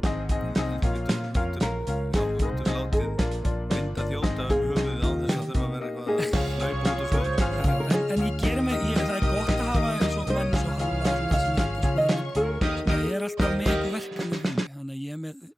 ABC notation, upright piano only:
X:1
M:4/4
L:1/8
Q:1/4=115
K:Dblyd
V:1 name="Upright piano"
[CEAe] [CEAe] [CEAe] [DFBf]2 [DFBf] [DFBf] [DFBf] | [CEAe] [CEAe] [CEAe] [CEAe] [B,=DF=d] [B,DFd] [B,DFd] [B,DFd] | [CEAe] [CEAf] [CEAe] [B,EGe]2 [B,EGe] [B,EGe] [B,EGe] | [DFAf] [DFAf] [DFAf] [DFAf] [DFAf] [DFAf] [DFAe] [DFAf] |
[B,EGe] [B,EGe] [B,EGe] [B,EGe] [B,EGe] [B,EGe] [B,EGe] [B,EGe] | [DFAf] [DFAf] [DFAf] [DFAf] [DFAf] [DFAf] [DFAf] [DFAf] | [E,B,EGe] [B,EGe] z [B,EGe] [B,EGe] z3 |]
V:2 name="Upright piano" clef=bass
A,,3 B,,3 z2 | A,,3 z B,,3 z | A,,3 E,3 z2 | z8 |
E,3 z4 z | z8 | z8 |]